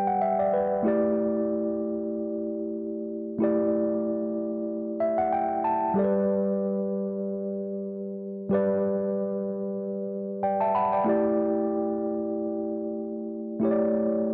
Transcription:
Already playing: G3 G4 B4 D5 G5
0.07 F#5
0.22 E5
0.39 D5
0.54 B4
0.83 A3 E4 G4
0.88 D5
3.39 A3 E4 G4
3.44 D5
5.00 E5
5.18 F#5
5.33 G5
5.64 A5
5.94 G3 G4 A4
5.99 D5
6.04 B4
8.49 G3 G4 B4
8.54 D5
10.43 D5 G5
10.61 E5 A5
10.75 F#5 B5
10.93 D5 G5
11.04 A3 E4 G4
11.09 D5
13.60 A3 E4 G4
13.65 C#5
13.71 D5

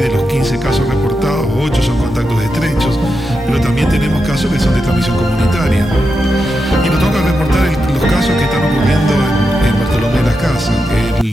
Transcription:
Already playing: G1 D3 A#3 D4 G4 A#4
0.13 G1 G2 D4 G4 G5 A#5
0.39 G1 G2 D4 F4 G4 D5 G5
0.65 G1 G2 G3 D4 G4 G5 A#5, taiko
0.92 G1 G2 A#3 D4 F5 G#5
1.19 G3
1.45 G2 D#4
1.70 A#1 A#2 F3 A#3 C4 D4 F4 F5 A#5, taiko
1.98 A#1 A#2 C4 D4 D#5 G#5, taiko low
2.24 A#1 A#2 C4 A#4 A#5
2.50 A#1 A#2 C4 A#4 F5 C6
2.76 A#1 A#2 A#3 C4 A#5, taiko
3.03 A#1 A#2 C4 D4 G#5, taiko high
3.29 A#3 G5 A#6, taiko mid
3.55 A#2 F5, taiko low
3.81 F1 F2 F3 G#3 C4 F4 C5 G#6, taiko
4.09 F2
4.35 F2 F3 G3 C4 G6
4.60 F2 F3 C4, taiko
4.86 F2 F3 A#3 C4 F6, taiko low
5.13 F2 G#3 C4
5.39 F2 F3 C4, taiko
5.65 F2 G#3 A#3 G#6, taiko low
5.91 C2 C3 D#3 G3 C4 D#4 G4 G6, taiko
6.18 C2
6.44 C2 C3 G3 C4
6.70 C2 C3 F3 C4 F6, taiko
6.95 C2 C3 D#3 G3 A#3 D#6, taiko low
7.24 C2 D#3 C4
7.50 C2 C3 C4, taiko
7.76 C2 D#3 A#3, taiko low
8.02 G1 G2 D3 G3 A#3 D4 D5 A#6, taiko
8.30 G2
8.55 G1 G3 A#3 D4
8.81 G1 G2 G3 G#3 A#3 G#6, taiko
9.07 G1 G3 G#3 D4 G6, taiko low
9.34 G1 G2 A#3
9.61 G1 G2 G3 A#3, taiko
9.87 G1 G2 D#3 G#3 A#3 D#6, taiko low
10.13 A#1 A#2 F3 A#3 C4 F4 A#4 F6, taiko
10.41 A#2
10.66 A#1 A#3 D4 F4
10.92 A#1 A#2 A#3, taiko

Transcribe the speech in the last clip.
de los 15 casos reportados, 8 son contactos estrechos, pero también tenemos casos que son de transmisión comunitaria. Y nos toca reportar los casos que están ocurriendo en, Bartolomé de las Casas, que el